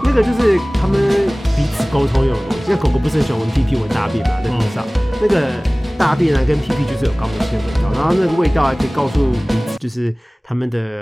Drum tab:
CC |----------------|x---------------|----------------|----------------|
HH |----p-------p---|----p-------p---|----p-------p---|----p-------p---|
SD |o-o-o-o-o-o-o-o-|o-ooo-ooo-o-o-o-|o-ooo-ooo-o-o-o-|o-o-o-ooo-o-o-o-|
BD |o-------o-------|o-------o-------|o-------o-------|o-------o-------|

CC |----------------|----------------|----------------|
HH |----p-------p---|----p-------p---|----p-------p---|
SD |o-o-o-ooo-o-o-o-|o-ooo-ooo-o-o-o-|o-o-o-ooo-o-o-o-|
BD |o-------o-------|o-------o-------|o-------o-------|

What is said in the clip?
那个就是他们彼此沟通用的东西。现在狗狗不是很喜欢闻屁屁、闻大便嘛，在路上，那个大便啊跟屁屁就是有肛门腺味道，然后那个味道还可以告诉彼此，就是他们的